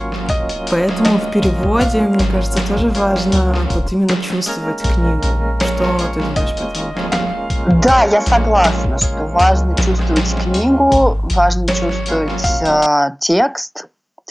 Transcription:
Already playing: G#1 F#3 A#3 C#4 F4 C#5
0.12 snare
0.29 D#1 D#5, kick, closed hi-hat
0.49 closed hi-hat
0.67 closed hi-hat
0.88 F#3 A#3 C#4 F4, snare
1.05 D#5, snare, closed hi-hat
1.43 kick, closed hi-hat
1.63 kick
1.80 F5, kick, closed hi-hat
2.19 G#1, snare, closed hi-hat
2.57 snare, closed hi-hat
2.77 kick
2.94 F#3 A#3 C#4 F4, closed hi-hat
3.16 snare
3.32 C#2, closed hi-hat
3.54 snare
3.70 D#1, kick, closed hi-hat
4.09 snare, closed hi-hat
4.30 snare
4.46 G#3 A#3 C#4 A#4, closed hi-hat
4.84 A#1, kick, closed hi-hat
5.23 A#1, closed hi-hat
5.60 C#5, snare, closed hi-hat
5.82 snare
5.98 G#3 A#3 C#4 F4, closed hi-hat
6.20 snare
6.36 F1 D#5, kick, closed hi-hat
6.57 closed hi-hat
6.75 closed hi-hat
6.94 G#3 A#3 C#4 F4, snare
7.12 F5, snare, closed hi-hat
7.50 kick, closed hi-hat
7.71 kick
7.88 C#5, kick, closed hi-hat
8.26 A#1, snare, closed hi-hat
8.64 snare, closed hi-hat
8.84 kick
9.01 G#3 A#3 C#4 F4, kick, closed hi-hat
9.39 C#2, closed hi-hat
9.77 A#1, snare, closed hi-hat
9.98 G#3 C4 C#4 F4, snare
10.16 snare, closed hi-hat
10.37 snare
10.54 D#2, closed hi-hat
10.92 G#1, kick, closed hi-hat
11.30 G#1, closed hi-hat
11.68 C#5, snare, closed hi-hat
11.89 snare
12.06 F#3 A#3 C#4 F4, closed hi-hat
12.28 snare
12.44 D#1 F5, kick, closed hi-hat
12.65 closed hi-hat
12.82 closed hi-hat

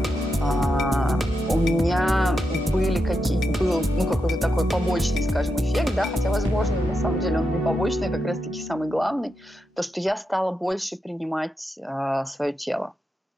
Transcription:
Already playing: B1 D3 A3 B3 F#4, downlifter
0.04 D4, kick, snare, cabasa
0.21 B3, cabasa
0.33 F#1 B3, cabasa
0.51 F#4, cabasa
0.63 B3, kick, cabasa
0.80 D4, cabasa, claves
0.92 B1 F#4, cabasa
1.09 F#3, cabasa
1.21 A1 A3, kick, snare, cabasa
1.38 B3, cabasa
1.50 F#1 A3, cabasa
1.67 D4, cabasa, claves
1.79 B1 D4 E4, kick, cabasa
1.96 B3, cabasa
2.08 B1 B3, cabasa
2.25 F#4, cabasa
2.37 B3, kick, snare, cabasa
2.54 D4, cabasa, claves
2.67 F#1 F#4, cabasa
2.84 F#3, cabasa
2.96 A3, kick, cabasa
3.13 B3, cabasa
3.25 B1 A3, cabasa
3.42 D4, cabasa, claves
3.54 A1 D4, kick, snare, cabasa
3.71 B3, cabasa
3.83 F#1 B3, cabasa
4.00 F#4, cabasa
4.12 B1 B3, kick, cabasa
4.29 D4, cabasa, claves
4.42 B1 F#4, cabasa
4.58 F#3, cabasa
4.70 A3, kick, snare, cabasa
4.88 B3, cabasa
5.00 F#1 A3, cabasa
5.17 D4, cabasa, claves
5.29 D4, kick, cabasa
5.46 B3, cabasa
5.58 B1 F#4, cabasa
5.75 B3, snare, cabasa
5.87 B3, kick, snare, cabasa
6.04 B3, cabasa, claves
6.16 B1 D4, cabasa
6.33 F#1 B3, cabasa
6.45 B1 D3 A3 B3 F#4, impact

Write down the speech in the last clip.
у меня были какие, был ну, какой-то такой побочный, скажем, эффект, да, хотя, возможно, на самом деле он не побочный, а как раз-таки самый главный, то, что я стала больше принимать а, свое тело